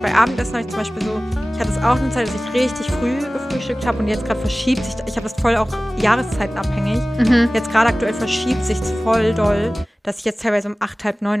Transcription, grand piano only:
0.37 G3 B3 D4 F#4
1.93 G3 A#3 D#4 D5
2.88 F#3 A#3 C#4 F4
3.82 G3 B3 C4 E4
4.13 G3 C4 E4 B4
6.31 G3 A#3 D4 D#4
7.25 G3 A#3 D4 D#4
7.88 F#3 A#3 C#4 F4
8.81 G3 B3 D4 F#4
9.43 G3 B3 D4 F#4

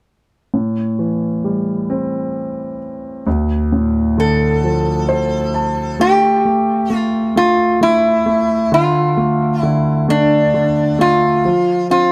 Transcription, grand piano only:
0.54 A2
0.99 E3
1.44 G3
1.90 C4
3.27 D2
3.72 A2
4.18 D3
4.64 F3
5.09 C5
5.54 A5
6.00 A3
6.45 A3
6.90 A3
7.36 A3
7.81 A3
8.26 A3
8.72 D3
9.17 A3
9.63 D3
10.08 A3
10.54 D3
10.99 A3
11.45 F3
11.90 C4

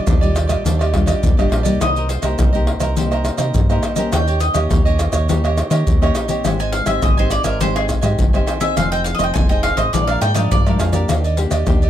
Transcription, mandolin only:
Already playing: D#5
1.82 D#5
2.10 C5
4.13 G5
4.40 D#5
6.60 G#5
6.73 F5
6.87 E5
7.03 D#5
7.19 C5
7.31 D5
7.44 A#4
7.61 C5
7.76 G#4
8.61 E5
8.77 F5
8.92 G5
9.04 F5
9.15 D#5
9.24 G5
9.34 G#5
9.49 G5
9.63 F5
9.77 D#5
9.93 D5
10.07 F5
10.22 G5
10.34 D#5
10.52 D5

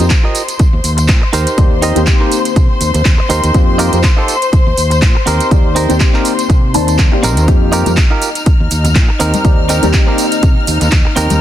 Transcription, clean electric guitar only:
0.23 F4 G4 A#4 D#5
0.59 muted clean electric guitar stroke
0.97 muted clean electric guitar stroke
1.22 muted clean electric guitar stroke
1.33 D#4 G4 A#4 C5
1.82 D#4 G4 A#4 D#5
2.20 D#4 G4 A#4 C5
2.56 muted clean electric guitar stroke
2.94 muted clean electric guitar stroke
3.18 muted clean electric guitar stroke
3.29 D#4 G4 A#4 C5
3.78 D#4 F4 G4 A#4
4.17 D#4 F4 G4 A4
4.52 muted clean electric guitar stroke
4.90 muted clean electric guitar stroke
5.15 muted clean electric guitar stroke
5.26 C4 D#4 G4 A#4
5.75 C4 D#4 G4 A#4
6.13 C4 D#4 G4 A#4
6.49 muted clean electric guitar stroke
6.87 muted clean electric guitar stroke
7.12 muted clean electric guitar stroke
7.23 C4 D#4 G4 A#4
7.72 D#4 F4 G4 A#4
8.10 D#4 F4 G4 A#4
8.46 muted clean electric guitar stroke
8.84 muted clean electric guitar stroke
9.09 muted clean electric guitar stroke
9.19 C4 D#4 G4 A#4
9.69 C4 D#4 G4 A#4
10.07 C4 D#4 G4 A#4
10.42 muted clean electric guitar stroke
10.80 muted clean electric guitar stroke
11.05 muted clean electric guitar stroke
11.16 C4 D#4 G4 A#4

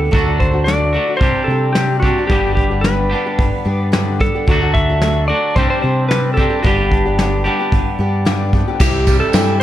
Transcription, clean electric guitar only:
Already playing: G2 D3 G3 B3 D4 G4
0.12 D3 F#3 A3 D4 F#4
0.93 D3 F#3 A3 D4 F#4
1.19 C3 G3 C4 D4 G4
2.03 G3 C4 D4 G4
2.07 C3
2.29 G2 D3 G3 B3 D4 G4
3.10 G2 D3 G3 B3 D4 G4
4.48 D3 F#3 A3 D4 F#4
5.29 D3 F#3 A3 D4 F#4
5.55 C3 G3 C4 D4 G4
6.37 G3 C4 D4 G4
6.41 C3
6.63 G2 D3 G3 B3 D4 G4
7.44 G2 D3 G3 B3 D4 G4
8.80 C3
9.07 G3
9.34 E3

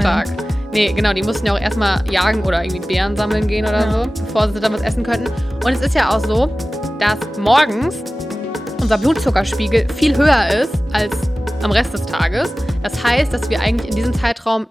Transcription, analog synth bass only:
Already playing: C#2
0.25 E2
0.87 C#2
0.98 C#2
1.36 C#2
1.60 C#2
2.20 C#2
3.07 C#2
3.31 C#2
3.55 C#2
4.16 E2
4.78 C#2
4.89 C#2
5.26 C#2
5.51 C#2
6.11 C#2
8.79 C#2
9.17 C#2
9.42 C#2
10.01 C#2
10.88 C#2
11.12 C#2
11.36 C#2
11.96 E2
12.58 C#2
12.69 C#2
13.06 C#2
13.31 C#2
13.91 C#2

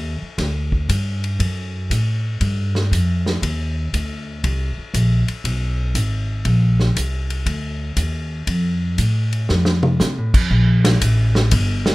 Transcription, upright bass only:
Already playing: D#2
0.22 muted upright bass stroke
0.38 D2
0.89 G2
1.39 F#2
1.90 A2
2.41 G2
2.92 F2
3.42 D#2
3.93 D2
4.44 C2
4.78 muted upright bass stroke
4.94 A#1
5.44 B1
5.95 G#1
6.45 A#1
6.96 C2
7.46 D2
7.97 D#2
8.47 F2
8.98 A2
9.50 F2
10.00 C3
10.18 A2
10.34 F2
10.51 A#1
11.01 A1
11.52 G1

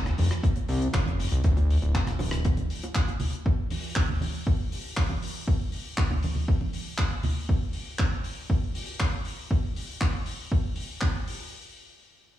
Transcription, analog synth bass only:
Already playing: F1
0.18 F1
0.69 C2
0.94 F1
1.32 C2
1.44 D2
1.82 D1
2.20 D1
2.45 C2

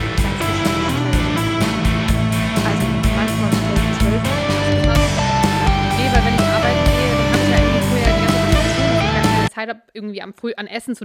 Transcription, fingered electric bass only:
0.18 G1
0.41 G1
0.65 E1
1.13 A1
1.60 A1
1.85 A1
2.08 A1
2.32 A1
2.56 A1
2.80 C2
3.04 A1
3.28 A1
3.53 A1
3.76 A1
4.00 A2
4.24 F#1
4.49 G1
4.96 G1
5.20 C2
5.44 G1
5.91 G1
6.16 G1
6.39 G1
6.61 E1
6.86 G1
7.10 C2
7.34 G1
7.81 G1
8.05 G1
8.29 G1
8.53 A1
8.77 A1
9.01 D2
9.25 A1

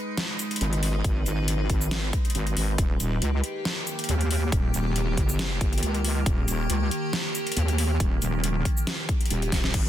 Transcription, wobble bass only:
0.61 G#1
1.04 G#1
1.26 G#1
1.70 G#1
2.35 G#1
2.57 G#1
2.78 D#1
3.00 D#1
3.22 C#2
4.09 D#2
4.52 D#1
4.74 D#1
5.17 G1
5.61 G1
5.83 C#2
6.26 D#1
6.48 D#1
6.70 C#2
7.57 D#2
8.00 D#1
8.22 D#1
9.31 D#1
9.52 D#1
9.74 G#1

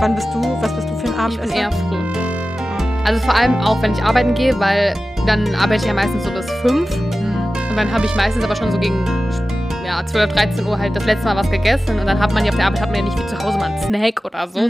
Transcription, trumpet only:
1.94 C5
2.58 A#4
2.79 A4
3.22 A4
3.65 A#4
7.55 C5
7.97 D5
8.18 C5
8.40 D5
8.61 C5

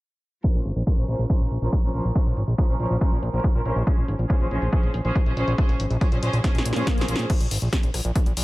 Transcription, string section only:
0.44 F3 C#4 A#4 C5
0.87 F3 C#4 A#4 C5
0.98 F3 C#4 A#4 C5
1.08 F3 C#4 A#4 C5
1.30 F3 C#4 A#4 C5
1.62 F3 C#4 A#4 C5
1.83 F3 C#4 A#4 C5
1.94 F3 C#4 A#4 C5
2.15 F3 C#4 A#4 C5
2.58 F3 C#4 A#4 C5
2.69 F3 C#4 A#4 C5
2.80 F3 C#4 A#4 C5
3.01 F3 C#4 A#4 C5
3.33 F3 C#4 A#4 C5
3.55 F3 C#4 A#4 C5
3.65 F3 C#4 A#4 C5
3.87 C#4 G#4 C5
4.30 F3 C#4 G#4 C5
4.40 F3 C#4 G#4 C5
4.51 F3 C#4 G#4 C5
4.72 F3 C#4 G#4 C5
5.05 F3 C#4 G#4 C5
5.26 F3 C#4 G#4 C5
5.37 F3 C#4 G#4 C5
5.58 F3 C#4 G#4 C5
6.01 F3 C#4 G#4 C5
6.12 F3 C#4 G#4 C5
6.23 F3 C#4 G#4 C5
6.44 F3 C#4 G#4 C5
6.76 F3 C#4 G#4 C5
6.97 F3 C#4 G#4 C5
7.08 F3 C#4 G#4 C5

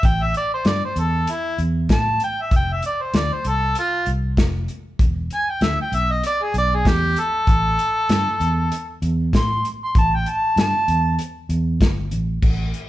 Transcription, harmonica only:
0.06 G5
0.23 E5
0.37 D5
0.54 C5
0.68 D5
0.85 C5
1.00 A4
1.31 E4
1.92 A5
2.24 G5
2.42 E5
2.56 G5
2.73 E5
2.86 D5
3.02 C5
3.17 D5
3.33 C5
3.48 A4
3.79 F4
5.34 G#5
5.50 G5
5.65 E5
5.82 G5
5.95 E5
6.12 D#5
6.26 D5
6.43 G#4
6.58 D5
6.75 G#4
6.88 G4
7.19 A4
9.37 C6
9.84 C6
9.98 A5
10.15 G5
10.29 A5
10.60 A5

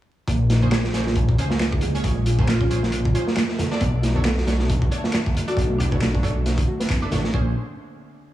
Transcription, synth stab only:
0.62 C#4 G#4 C5
0.94 C#4 G#4 C5
1.38 C#4 G#4 C5
1.95 C#4 G#4 C#5
2.39 C#4 G#4 C5
2.70 C#4 G#4 C5
3.15 C#4 G#4 C5
3.71 D4 A4 D5
4.15 D4 A4 C#5
4.47 D4 A4 C#5
4.91 D4 A4 C#5
5.48 D4 A4 D5
5.92 D4 A4 C#5
6.23 D4 A4 C#5
7.02 D4 A4 B4
7.12 D4 A4 C#5
7.34 C#4 G#4 C5

